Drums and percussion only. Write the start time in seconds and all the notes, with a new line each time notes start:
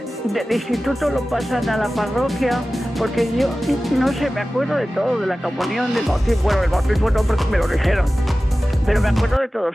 0.07 open hi-hat
0.18 closed hi-hat
0.29 closed hi-hat
0.40 closed hi-hat
0.51 snare, open hi-hat
0.62 closed hi-hat
0.73 snare, closed hi-hat
0.84 closed hi-hat
0.96 open hi-hat
1.07 closed hi-hat
1.18 closed hi-hat
1.29 closed hi-hat
1.40 snare, open hi-hat
1.51 closed hi-hat
1.62 snare, closed hi-hat
1.73 closed hi-hat
1.84 open hi-hat
1.95 snare, closed hi-hat
2.07 closed hi-hat
2.18 closed hi-hat
2.29 snare, open hi-hat
2.40 closed hi-hat
2.51 snare, closed hi-hat
2.62 closed hi-hat
2.73 snare, open hi-hat
2.84 closed hi-hat
2.95 snare, closed hi-hat
3.07 closed hi-hat
3.18 snare, open hi-hat
3.29 closed hi-hat
3.40 snare, closed hi-hat
3.51 closed hi-hat
3.62 snare, open hi-hat
3.73 closed hi-hat
3.84 snare, closed hi-hat
3.95 closed hi-hat
4.07 snare, open hi-hat
4.18 closed hi-hat
5.62 clap
5.96 clap
6.07 kick, closed hi-hat, crash, shaker
6.18 closed hi-hat
6.29 open hi-hat, shaker
6.40 closed hi-hat, shaker
6.51 kick, clap, closed hi-hat, shaker
6.62 closed hi-hat, shaker
6.73 open hi-hat, shaker
6.84 closed hi-hat, shaker
6.95 kick, closed hi-hat, shaker
7.07 closed hi-hat, shaker
7.18 open hi-hat, shaker
7.29 closed hi-hat, shaker
7.40 kick, clap, closed hi-hat, shaker
7.51 closed hi-hat
7.62 open hi-hat, shaker
7.73 closed hi-hat, shaker
7.84 kick, closed hi-hat, shaker
7.95 closed hi-hat
8.07 open hi-hat, shaker
8.18 closed hi-hat, shaker
8.29 kick, clap, closed hi-hat, shaker
8.40 closed hi-hat, shaker
8.51 open hi-hat, shaker
8.62 closed hi-hat, shaker
8.73 kick, closed hi-hat, shaker
8.84 closed hi-hat, shaker
8.96 open hi-hat, shaker
9.07 closed hi-hat, shaker
9.18 kick, clap, closed hi-hat, shaker
9.29 closed hi-hat